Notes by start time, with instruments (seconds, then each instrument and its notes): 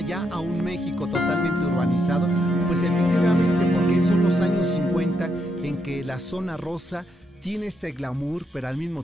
Already playing: ambient pad G#3 C#4 C#5 D#5, synth drone G#3 G#4
1.13 soft synth lead F3, synth drone F3 F4, ambient pad G3, harp F4
1.31 ambient pad C4
1.48 ambient pad F4
1.64 ambient pad A#4
1.82 ambient pad D#5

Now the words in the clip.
ya a un México totalmente urbanizado? Pues efectivamente, porque son los años 50 en que la zona rosa tiene este glamour, pero al mismo